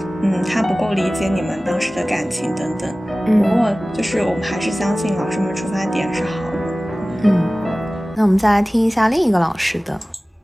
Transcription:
0.00 0.66 E2 soft
0.00 0.28 F#3 soft
0.00 0.28 B3 soft
0.00 0.28 D#4 soft
0.00 0.67 A4 medium
0.31 0.61 F#3 soft
0.31 0.62 B3 soft
0.31 0.62 D#4 soft
0.64 0.98 E2 soft
0.64 0.98 F#5 medium
0.98 1.29 G3 soft
0.98 1.30 B3 soft
0.98 1.30 E4 soft
0.98 1.66 E5 medium
1.32 1.66 A1 soft
1.66 1.99 G3 soft
1.66 1.99 C4 soft
1.66 1.99 E4 soft
1.66 2.01 C5 medium
2.01 2.36 B1 soft
2.01 3.08 B4 medium
2.37 3.05 F#3 soft
2.37 3.05 B3 soft
2.37 3.05 D#4 soft
3.08 3.41 F#3 soft
3.08 3.42 B3 soft
3.08 3.42 D#4 soft
3.08 3.44 D#5 soft
3.43 3.79 E2 soft
3.43 4.13 E5 medium
3.80 4.44 G3 soft
3.80 4.44 B3 soft
3.80 4.44 E4 soft
4.12 4.81 B4 medium
4.49 4.79 G3 soft
4.49 4.80 B3 soft
4.49 4.80 E4 soft
4.80 5.14 E2 soft
4.80 5.48 A4 soft
5.17 5.79 F#3 soft
5.17 5.80 B3 soft
5.17 5.80 D#4 soft
5.85 6.14 F#3 soft
5.85 6.15 B3 soft
5.85 6.14 D#4 soft
6.15 6.51 E2 soft
6.15 7.25 B4 medium
6.53 6.85 G3 soft
6.53 6.85 B3 soft
6.53 6.85 E4 soft
6.89 7.25 B1 soft
7.24 7.62 A3 soft
7.24 7.62 B3 soft
7.24 7.62 D#4 soft
7.24 7.65 D#5 medium
7.62 8.15 E2 soft
7.62 8.15 G3 soft
7.62 8.15 B3 soft
7.62 8.15 E5 medium
7.67 8.15 E4 soft

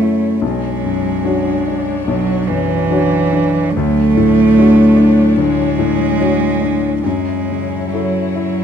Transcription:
0.00 0.38 F#2 soft
0.00 0.44 C#3 soft
0.00 0.42 F#3 soft
0.00 0.44 A3 medium
0.00 0.02 E4 soft
0.00 0.38 E4 soft
0.00 0.43 E4 soft
0.00 0.45 F#4 soft
0.00 0.38 C#5 soft
0.00 0.44 C#5 soft
0.42 2.02 B1 soft
0.42 3.71 F#3 soft
0.42 2.07 G#3 medium
0.42 3.74 D4 soft
0.42 3.71 C#5 soft
0.84 1.50 F#2 soft
1.24 1.62 D4 soft
1.24 1.62 F#4 soft
1.24 1.62 C#5 soft
1.68 2.32 D4 soft
2.07 3.70 B1 soft
2.07 2.50 F#3 medium
2.49 3.15 F#2 soft
2.49 3.74 E3 medium
2.90 3.28 D4 soft
2.90 3.28 F#4 soft
2.90 3.29 C#5 soft
3.33 3.75 D4 soft
3.72 7.00 F#3 medium
3.72 5.38 A3 medium
3.72 7.00 D4 medium
3.72 7.00 C#5 medium
3.77 5.34 D2 medium
4.17 4.81 A2 soft
4.58 4.93 D4 soft
4.58 4.93 F#4 soft
4.58 4.93 C#5 soft
4.96 5.61 D4 soft
5.36 7.00 D2 soft
5.36 7.03 G#3 medium
5.79 6.45 A2 soft
6.20 6.58 D4 soft
6.20 6.58 F#4 soft
6.20 6.58 C#5 soft
6.61 7.04 D4 soft
7.03 8.63 F#2 soft
7.03 8.63 F#3 soft
7.03 7.92 G#3 medium
7.03 8.63 E4 soft
7.03 8.63 C#5 soft
7.49 8.18 C#3 soft
7.90 8.63 F#3 medium
7.90 8.32 E4 soft
7.90 8.32 A4 soft
7.95 8.32 C#5 soft
8.35 8.63 E4 soft

